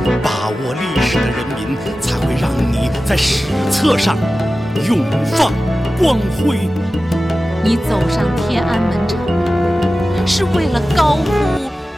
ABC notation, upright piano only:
X:1
M:4/4
L:1/8
Q:1/4=166
K:E
V:1 name="Upright piano"
[FAB] z4 [FAB] [FAB] z | [E,Ee]2 [G,GB]2 [E,Ee] [G,GB]2 [E,Ee]- | [E,Ee] [=G,=GA]2 [G,GA]2 [G,GA]2 [E,Ee] | [E,Ee]2 [A,Ac]2 [E,Ee] [A,Ac]2 [E,Ee]- |
[E,Ee] [A,AB]2 [A,AB]2 [A,AB]2 [E,Ee] | [E,Ee]2 [G,GB]2 [E,Ee] [G,GB]2 [=F,=F=f]- | [=F,=F=f] [_A,_A_c]2 [A,Ac]2 [A,Ac]2 [^F,^F^f] | [F,Ff]2 [A,Ac]2 [F,Ff] [A,Ac]2 [E,Ee] |]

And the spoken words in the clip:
把握历史的人民，才会让你在史册上永放光辉。你走上天安门城楼，是为了高呼